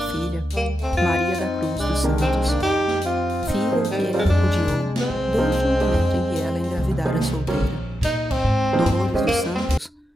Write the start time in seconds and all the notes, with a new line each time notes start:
Already playing: A#3 D4
0.08 D2, open hi-hat
0.50 G3, closed hi-hat
0.57 A#3
0.79 A3, open hi-hat
0.83 C4
0.92 F2 C4, open hi-hat
0.97 F4
1.34 C4, closed hi-hat
1.39 D#4
1.62 open hi-hat
1.76 C2 G#3, open hi-hat
1.80 D4
2.03 D#3 G#3 D4 G4 A#4
2.18 G#3 C4, closed hi-hat
2.46 A#3 D4, kick, open hi-hat
2.59 F2 G4, open hi-hat
2.63 D#4
2.88 snare
3.01 C4, closed hi-hat
3.06 F4
3.29 open hi-hat
3.42 G#2 C4, open hi-hat
3.48 D#4
3.71 F3 A#3 D#4 G#4 C5
3.84 D#3, closed hi-hat
3.91 G3
4.13 F3 G3 C4 F4 A#4 D5, open hi-hat
4.19 G#3
4.25 F2 G#3, open hi-hat
4.30 D4
4.54 snare
4.67 C3, closed hi-hat
4.96 G#3, snare, ride
5.01 C4
5.09 C2
5.38 F3 A#3 D#4 G#4 C5
5.52 closed hi-hat
5.80 G#3 D4 G4 C5 D#5, open hi-hat
5.94 F2, open hi-hat
6.36 closed hi-hat
6.64 open hi-hat
6.77 C2, mid tom
6.91 mid tom
7.04 F3 A#3 D#4 G#4 C5, mid tom
7.20 snare
7.47 G3 C4 F4 A#4 C#5, kick, crash
7.60 A#1
8.01 A#2 D#4, hi-hat pedal, ride
8.31 C4, kick, crash
8.44 G#2
8.73 F3 A#3 D#4 G#4 C5
8.86 G2, hi-hat pedal, ride
9.14 G#3 C#4 G4 C5 D#5, muted upright bass stroke
9.27 F2 A#3, ride
9.43 snare
9.56 C4, snare
9.69 D#2, hi-hat pedal, ride